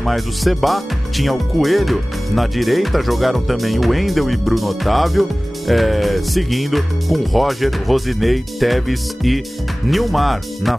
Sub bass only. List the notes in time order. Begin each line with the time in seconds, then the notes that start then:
Already playing: B1
0.18 F#1
0.56 F#1
0.91 B1
1.40 B1
1.78 B1
2.13 F#1
2.51 F#1
2.86 B1
3.35 D2
3.73 D2
4.08 D1
4.47 A1
4.82 D2
5.30 E2
5.68 E2
6.03 E1
6.42 B1
6.77 E2
7.25 B1
7.64 B1
7.99 F#1
8.37 F#1
8.72 B1
9.21 B1
9.59 B1
9.94 F#1
10.32 F#1
10.67 B1